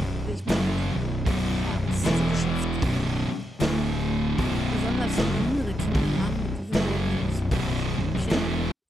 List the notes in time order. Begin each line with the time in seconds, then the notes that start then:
Already playing: B0 B1 F#2
0.48 F#1 F#2 C#3 F#3, snare, open hi-hat
0.93 B0 B1 F#2
1.25 B0 B1 F#2 B2, kick, open hi-hat
1.72 B0 B1 F#2
1.88 B0 B1 F#2
2.05 E1 E2 B2 E3, snare, open hi-hat
2.82 B0 B1 F#2 B2, kick, open hi-hat
3.28 muted fingered electric bass stroke, muted distorted electric guitar stroke
3.60 D1 D2 A2 D3, snare, open hi-hat
4.38 B0 B1 F#2 B2, kick, open hi-hat
5.16 F#1 F#2 C#3, snare, open hi-hat
5.39 B0 B1 F#2
5.78 B0 B1 F#2
5.93 G1 G2 D3, kick, open hi-hat
6.17 B0 B1 F#2
6.72 F#1 F#2 C#3 F#3, snare, open hi-hat
7.19 B0 B1 F#2
7.51 B0 B1 F#2 B2, kick, open hi-hat
7.97 B0 B1 F#2
8.14 B0 B1 F#2
8.29 E1 E2 B2 E3, snare, open hi-hat